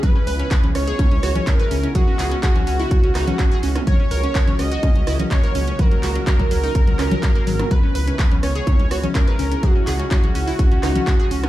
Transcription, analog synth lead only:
X:1
M:4/4
L:1/8
Q:1/4=125
K:C#dor
V:1 name="Analog synth lead"
B3 c3 A2 | F2 F6 | c3 d3 c2 | A2 A6 |
B3 c3 A2 | F2 F6 |]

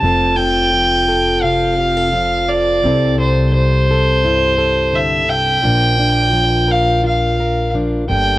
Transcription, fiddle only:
X:1
M:4/4
L:1/8
Q:1/4=86
K:F
V:1 name="Fiddle"
a g3 f3 d- | d c c4 e g- | g3 f f2 z g |]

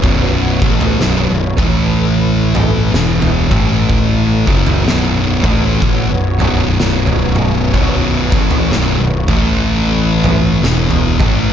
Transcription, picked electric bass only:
X:1
M:4/4
L:1/16
Q:"Swing" 1/4=62
K:Amix
V:1 name="Picked electric bass" clef=bass
B,,,,2 A,,,2 B,,,, B,,,, A,,,6 E,,,2 A,,,2- | A,,,2 F,,,2 B,,,,2 A,,,2 A,,, B,,,, B,,,,6 | B,,,,2 A,,,2 B,,,, B,,,, A,,,6 E,,,2 A,,,2 |]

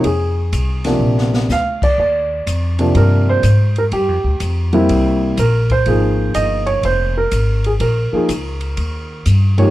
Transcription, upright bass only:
X:1
M:4/4
L:1/8
Q:"Swing" 1/4=124
K:Fm
V:1 name="Upright bass" clef=bass
F,,2 C,,2 B,,,2 =D,,2 | E,,2 F,,2 G,,2 A,,2 | (3G,, F,, =D,, F,,2 C,,2 B,,,2 | A,,,2 G,,,2 F,,,2 A,,,2 |
B,,, z D,,2 E,,2 G,,2 |]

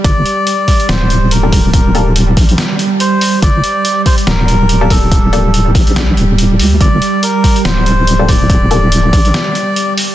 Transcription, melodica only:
X:1
M:4/4
L:1/8
Q:"Swing 16ths" 1/4=142
K:Gm
V:1 name="Melodica"
d4 c2 B2 | B2 z4 c2 | d3 c B3 A- | A3 z4 z |
d2 B2 c3 d- | d6- d z |]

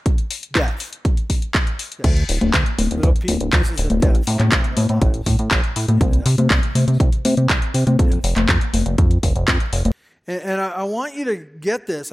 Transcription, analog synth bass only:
X:1
M:4/4
L:1/16
Q:1/4=121
K:Dm
V:1 name="Analog synth bass" clef=bass
z16 | D,,2 D,,, D,,, D,, z D,,, D,,, D,, z D,,, D,,, D,, z D,,, D,,, | A,,,2 A,, A,, A,,, z A,, A,, A,,,2 A,, A,, A,,, z A,, A,, | C,,2 C, C, C,, z C, C, C,, z C, C, C,, z C, C, |
F,,2 F,,, F,,, F,, z F,,, F,,, F,,2 F,,, F,,, F,, z F,,, F,,, |]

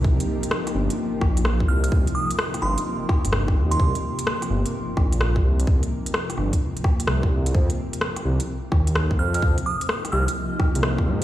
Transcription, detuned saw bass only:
X:1
M:4/4
L:1/16
Q:"Swing 16ths" 1/4=128
K:Cm
V:1 name="Detuned saw bass" clef=bass
C,, z4 z G,,, z3 B,,,4 C,,2 | C,, z4 z G,,, z4 G,,,3 E,,2 | C,, z4 z G,,, z3 B,,,4 C,,2 | C,, z4 z G,,, z4 z C,,4 |
F,, z4 z C,, z3 E,,4 F,,2 | F,, z4 z C,, z4 C,,3 A,,2 |]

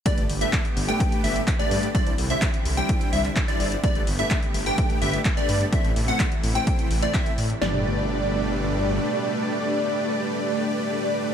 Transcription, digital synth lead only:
X:1
M:4/4
L:1/16
Q:1/4=127
K:G
V:1 name="Digital synth lead"
d z2 e z3 g3 e z2 d2 z | d z2 e z3 g3 e z2 d2 z | d z2 e z3 g3 e z2 d2 z | e z2 f z3 g3 z d e z3 |
d16- | d16 |]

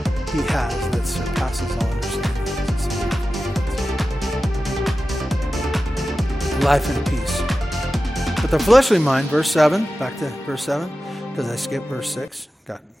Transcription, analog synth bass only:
X:1
M:4/4
L:1/16
Q:1/4=137
K:Gm
V:1 name="Analog synth bass" clef=bass
z F,,, F,,, F,,, z F,,, F,,, F,,, z F,,, F,,, F,,, z E,,, F,, F,,, | z G,,, G,,, G,,, z G,,, G,,, G,,, z G,,, G,,, F,,, z G,,, G,,, G,,, | z C,, C,, C,, z C,, C,, C,, z C,, C,, B,,, z C,, C,, C,, | z D,, D,, D,, z D,, D,, D,, z D,, D,, C,, z D,, D,, D,, |
z F,,, F,,, F,,, z F,,, F,,, F,,, z F,,, F,,, F,,, z F,,, F,,, F,,, | z16 | z16 |]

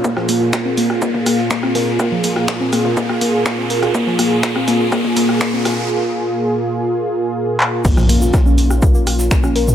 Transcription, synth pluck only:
X:1
M:4/4
L:1/16
Q:1/4=123
K:Fphr
V:1 name="Synth pluck"
B, F, B, F F C B, z B, B, B, z B, C B z | B, F, B, F F C B, z B, B, B, z B, C B z | B, F, B, F z C B, z B, B, B, z B, C B z | z16 |
B, F, B, F F D B, z B, B, B, z B, D B z |]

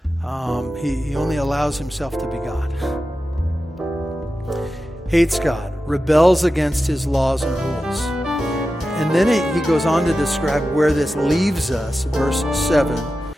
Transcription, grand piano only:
X:1
M:4/4
L:1/8
Q:"Swing" 1/4=144
K:Ephr
V:1 name="Grand piano"
z2 [G,DEB]2 z [A,^CGB] z2 | z2 [A,EFc]2 z [_C_EF_d] z2 | z2 [B,EGd]2 z [B,GA^c] z2 | z [CFAe] z3 [_DF_c_e] z2 |
z3 [CEBd] z4 | [_A,_DF_B] z2 [G,D_EB]3 z [A,CGc] | z2 [_A,CG_B]3 [A,CGB] z2 | z2 [E,_B,DA]3 [E,B,DA] z2 |]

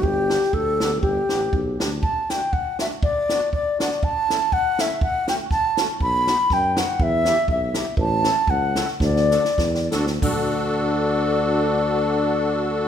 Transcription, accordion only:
X:1
M:2/4
L:1/8
Q:"Swing" 1/4=120
K:G
V:1 name="Accordion"
z [B,DG] z [B,DG] | z [B,DG] z [B,DG] | [K:D] z [A,DF] z [A,DF] | z [B,DF] z [B,DF] |
z [A,CE] z [A,CE] | z [A,CF] z [A,CF] | z [B,^DF] z [B,DF] | z [B,EG] z [B,EG] |
z [CEA] z [CEA] | z [DFA] z [DFA] | [DFA]4- | [DFA]4 |]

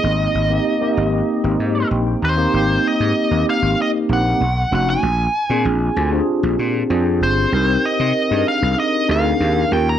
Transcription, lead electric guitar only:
X:1
M:4/4
L:1/16
Q:1/4=96
K:Ablyd
V:1 name="Lead electric guitar"
e12 z2 c2- | c2 e4 f2 e2 _g4 ^f a- | a6- a z6 z c2- | c2 e4 f2 e2 f4 g b |]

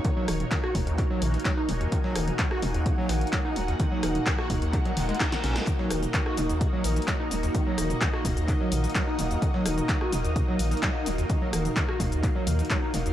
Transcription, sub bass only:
X:1
M:4/4
L:1/8
Q:1/4=128
K:Ebm
V:1 name="Sub bass" clef=bass
z E,,, z E,,, z B,,, z E,,, | z E,,, z E,,, z B,,, z E,,, | z E,,, z E,,, z E,,, z B,,, | z E,,, z E,,, z B,,, z E,,, |
z E,,, z E,,, z B,,, z E,,, | z E,,, z E,,, z B,,, z E,,, | z E,,, z E,,, z E,, z E,,, |]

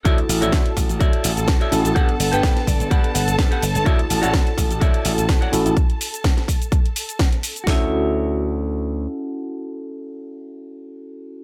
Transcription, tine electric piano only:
X:1
M:4/4
L:1/16
Q:"Swing 16ths" 1/4=126
K:D
V:1 name="Tine electric piano"
[EFA]3 [EFA]8- [EFA]3 [CEFA]2 | [B,DAf]3 [B,DB]12- [B,DB] | [EFA]3 [EFA]8- [EFA]3 [CEFA]2 | z16 |
[CEFA]16- | [CEFA]16 |]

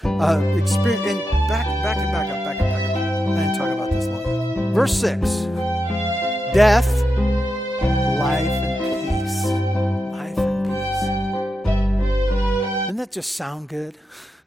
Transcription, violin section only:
X:1
M:4/4
L:1/16
Q:"Swing" 1/4=93
K:C
V:1 name="Violin section"
z2 c2 d4 a2 g4 f2 | e2 g2 g4 e6 z2 | z2 g2 f4 c2 B2 c4 | g3 f3 e2 g6 z2 |
z2 g4 z2 e2 c2 B2 g2 |]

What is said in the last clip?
uh, experiencing. And back, back, back up, back up, back up, back up. I didn't talk about this long enough. Verse 6 Death, life, and peace life and peace. Doesn't that just sound good?